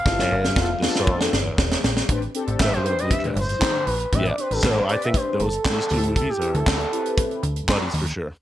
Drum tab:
HH |----------------|xxxx-xxxxxxx--ox|xxxx--xxx-xx--ox|x-xx-xxxxxxx--ox|
CP |----------------|----x-------x---|----x-------x---|----x-------x---|
SD |oo-oo-oo-oo-oooo|----o-------o---|----o-------o---|----o-------o---|
BD |o---o---o---o---|o---o---o---o---|o---o---o---o---|o---o---o---o---|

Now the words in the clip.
and the song uh, Devil in a Blue Dress. Mm. Yeah. So I think those these two movies are buddies for sure.